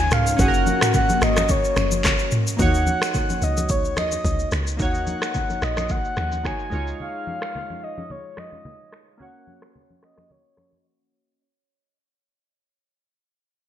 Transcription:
Already playing: D#2 C#3 C#4 D#4 F4 G#5
0.11 C#2 F5, finger snap, cross-stick, mid tom, shaker
0.27 shaker
0.37 F#1 A#3 C#4 F#4 F#5, kick, low conga, shaker
0.42 G#4
0.48 A#4
0.54 shaker
0.67 high conga, shaker
0.81 finger snap, cross-stick, mid tom, shaker
0.94 F#5, kick, low conga, shaker
1.09 high conga, shaker
1.22 G#1 D#5, finger snap, cross-stick, shaker
1.37 finger snap, cross-stick, high conga, shaker
1.49 C#5, kick, low conga, shaker
1.64 shaker
1.76 F#1, finger snap, cross-stick, high conga, shaker
1.91 high conga, shaker
2.04 finger snap, kick, cross-stick, clap, low conga, shaker
2.19 shaker
2.31 mid tom, shaker
2.47 shaker
2.57 D#2 A#3 D#4 F#4 F#5, kick, low conga, shaker
2.62 C#5
2.74 shaker
2.87 high conga, shaker
3.02 finger snap, cross-stick, shaker
3.14 kick, low conga, shaker
3.30 high conga, shaker
3.42 C#2 D#5, shaker
3.57 high conga, shaker
3.69 C#5, kick, low conga, shaker
3.85 shaker
3.97 D#2 D#5, finger snap, cross-stick, high conga, shaker
4.12 high conga, shaker
4.25 C#2, kick, low conga, shaker
4.39 shaker
4.52 C#2, finger snap, cross-stick, shaker
4.67 shaker
4.77 D#2 A#3 D#4 F#4, kick, low conga, shaker
4.81 C#5 F#5
4.95 shaker
5.07 high conga, shaker
5.22 finger snap, cross-stick, shaker
5.34 kick, low conga, shaker
5.50 high conga, shaker
5.62 A#1 D#5, finger snap, cross-stick, shaker
5.77 finger snap, cross-stick, high conga, shaker
5.89 F#5, kick, low conga, shaker
6.05 shaker
6.17 D#2, finger snap, cross-stick, high conga, shaker
6.32 high conga, shaker
6.44 A#3 D#4 F#4 C#5 G#5, finger snap, kick, cross-stick, low conga, shaker
6.59 shaker
6.70 C#2 G#3 D#4 F4, shaker
6.75 C#5
6.87 shaker
7.00 F5, low conga
7.27 high conga
7.42 finger snap, cross-stick
7.55 low conga
7.70 high conga
7.84 D#5
7.98 high conga
8.10 C#5, low conga
8.37 D#5, finger snap, cross-stick, high conga
8.53 high conga
8.65 low conga
8.93 finger snap, cross-stick
9.18 A#3 C#4 F#4 F#5, low conga
9.23 C#5
9.47 high conga
9.62 finger snap, cross-stick
9.76 low conga
9.90 high conga
10.03 D#5, finger snap, cross-stick
10.17 finger snap, cross-stick, high conga
10.30 C#5, low conga
10.57 finger snap, cross-stick, high conga
10.73 high conga

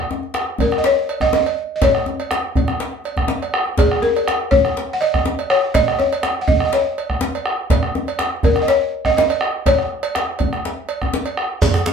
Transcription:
0.11 djembe tone
0.23 djembe slap
0.34 bombo rim, djembe slap
0.58 A#4, bombo rim, bombo low, cowbell, djembe bass
0.72 bombo rim, djembe slap, djembe tone
0.78 D#5
0.84 C#5, djembe slap
0.96 bombo rim
1.09 cowbell
1.21 D#5, bombo rim, bombo low, djembe bass
1.33 D#5, djembe slap, djembe tone
1.46 cowbell
1.76 D#5
1.82 C#5, bombo low, cowbell, djembe slap, djembe bass
1.95 bombo rim
2.06 djembe tone
2.19 cowbell, djembe slap
2.31 bombo rim, djembe slap
2.55 bombo rim, bombo low, cowbell, djembe bass
2.68 bombo rim, djembe slap, djembe tone
2.80 djembe slap
2.93 bombo rim
3.04 cowbell, djembe slap
3.17 bombo rim, bombo low, djembe slap, djembe bass
3.28 bombo rim, djembe slap, djembe tone
3.42 bombo rim, cowbell
3.53 bombo rim, djembe slap
3.66 bombo rim, djembe slap
3.78 G#4, bombo rim, bombo low, cowbell, djembe slap, djembe bass
3.92 bombo rim
4.02 A#4, djembe slap, djembe tone
4.16 cowbell, djembe slap
4.28 bombo rim, djembe slap
4.51 C#5, bombo rim, bombo low, djembe bass
4.65 bombo rim, djembe slap, djembe tone
4.77 bombo rim, djembe slap
4.90 F#5, bombo rim
5.01 D#5, cowbell
5.14 bombo rim, bombo low, djembe bass
5.26 bombo rim, djembe slap, djembe tone
5.39 cowbell
5.50 C#5, bombo rim
5.74 D#5, bombo rim, bombo low, cowbell, djembe slap, djembe bass
5.88 bombo rim
5.99 C#5, djembe slap, djembe tone
6.12 cowbell, djembe slap
6.23 bombo rim, djembe slap
6.41 F#5
6.48 D#5, bombo rim, bombo low, djembe bass
6.60 bombo rim, djembe slap, djembe tone
6.65 D#5
6.73 C#5, bombo rim, djembe slap
6.86 bombo rim
6.98 cowbell
7.10 bombo rim, bombo low
7.21 bombo rim, djembe slap, djembe tone
7.35 cowbell
7.46 bombo rim
7.70 bombo rim, bombo low, cowbell, djembe slap, djembe bass
7.83 bombo rim
7.95 djembe slap, djembe tone
8.07 cowbell, djembe slap
8.19 bombo rim, djembe slap
8.43 A#4, bombo rim, bombo low, cowbell, djembe bass
8.56 bombo rim, djembe slap, djembe tone
8.62 D#5
8.68 C#5, bombo rim, djembe slap
9.05 D#5, bombo rim, bombo low, djembe bass
9.17 D#5, bombo rim, djembe slap, djembe tone
9.30 cowbell
9.41 bombo rim
9.66 C#5, bombo low, cowbell, djembe slap, djembe bass
9.79 bombo rim
9.91 bombo rim
10.03 cowbell
10.15 bombo rim, djembe slap
10.29 bombo rim
10.39 bombo rim, bombo low, cowbell, djembe bass
10.53 bombo rim, djembe tone
10.65 djembe slap
10.89 cowbell
11.02 bombo rim, bombo low, djembe bass
11.14 djembe slap, djembe tone
11.26 cowbell
11.37 bombo rim
11.50 bombo rim
11.62 bombo rim, bombo low, cowbell, djembe slap, djembe tone, djembe bass, shekere
11.74 bombo rim, djembe tone
11.86 djembe slap, djembe tone

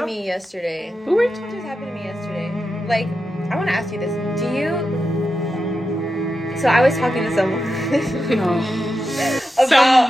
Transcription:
0.79 A2 A3 A4
0.92 E3
1.84 G#3
2.05 C#3
2.17 G#4
2.87 F#3
3.79 E4
3.89 G#3
4.93 F#3 B4
5.23 E5
5.53 F#5
5.97 E3
6.99 B4
8.05 A3
9.07 C#4 G#4

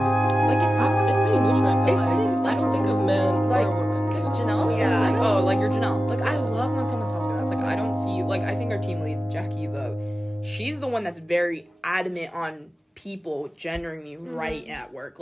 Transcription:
Already playing: G#2 C4 D#4 F4 G4 G#5
0.06 G#4
0.24 F4
0.42 D#4
0.61 D#4
0.78 G4
0.97 G4
1.14 G4
1.33 C4
1.51 D#4
1.69 F4
1.88 D#4
2.07 D#4
2.25 F4
2.44 G#2 D#4
2.62 F4
2.80 G4
2.98 G#4
3.17 F4
3.35 D#4
3.53 F4
3.71 D#4
3.90 F4
4.07 D#4
4.26 C#4
4.44 D#4
4.62 D#4
4.80 C4
4.98 D#4
5.17 F4
5.35 G4
5.53 G#4
5.71 F4
5.90 D#4
6.08 F4
6.26 D#4
6.44 F4
6.63 D#4
6.82 C#4
7.01 D#4
7.19 D#4
7.38 C4
7.57 G#2 G#3
7.62 C4 D#4
7.70 G#4

